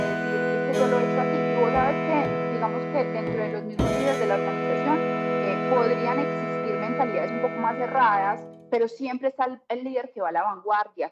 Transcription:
Already playing: cello E3, harpsichord E3 G#3 B3 G#4, viola G#3, violin B3, flute F#6
0.73 harpsichord G#3 B3 G#4, violin B3
0.77 viola G#3, flute E6
1.75 frame drum
2.25 frame drum
3.27 frame drum
3.79 harpsichord E3, cello E3, viola G#3, violin B3, flute E6, frame drum
3.86 harpsichord G#3
3.93 harpsichord B3
3.99 harpsichord E4
4.07 harpsichord G#4
4.14 harpsichord B4

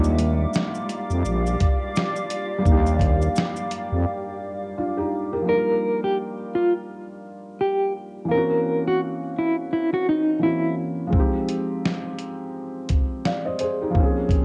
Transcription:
Already playing: fm bass D#2, felt piano G3 A#3 D4 D#4 F4, ambient pad G4 D5 F5 D6
0.04 shaker
0.19 closed hi-hat, shaker
0.53 snare, shaker
0.75 shaker
0.89 closed hi-hat, shaker
1.10 fm bass F2, shaker
1.25 fm bass A#1, shaker
1.46 shaker
1.60 kick, closed hi-hat, shaker
1.96 snare, shaker
2.16 shaker
2.30 closed hi-hat, shaker
2.59 felt piano G3 A#3
2.65 fm bass D#2, felt piano D4 D#4, kick, shaker
2.72 felt piano G4
2.86 shaker
2.99 kick, closed hi-hat, shaker
3.22 shaker
3.36 snare, shaker
3.56 shaker
3.71 closed hi-hat, shaker
3.92 fm bass F2
4.78 felt piano D4 F4
4.97 felt piano D#4 G4
5.33 felt piano G4 A#4
5.42 felt piano F3 A#3
5.48 felt piano G3 D4 D#4, clean electric guitar A#4
5.54 felt piano F4
6.04 clean electric guitar G4
6.55 clean electric guitar F4
7.61 clean electric guitar G4
8.25 felt piano E3 A#3
8.31 felt piano C4 C#4, clean electric guitar A#4
8.38 felt piano F#4
8.88 clean electric guitar F#4
9.39 clean electric guitar E4
9.73 clean electric guitar E4
9.94 clean electric guitar F#4
10.09 clean electric guitar D#4
10.39 felt piano E3 A#3 C4, clean electric guitar E4
10.44 felt piano C#4 F#4
11.07 felt piano F3 G#3
11.13 felt piano C4 D#4, kick
11.20 felt piano G4
11.49 closed hi-hat
11.86 snare
12.19 closed hi-hat
12.89 kick, closed hi-hat
13.25 felt piano D5 F5, snare
13.45 felt piano C5 D#5
13.59 felt piano G#4 C5, closed hi-hat
13.82 felt piano D#4 G4
13.90 felt piano F3 A#3
13.95 felt piano C4, kick
14.00 felt piano C#4 G#4
14.29 kick, closed hi-hat

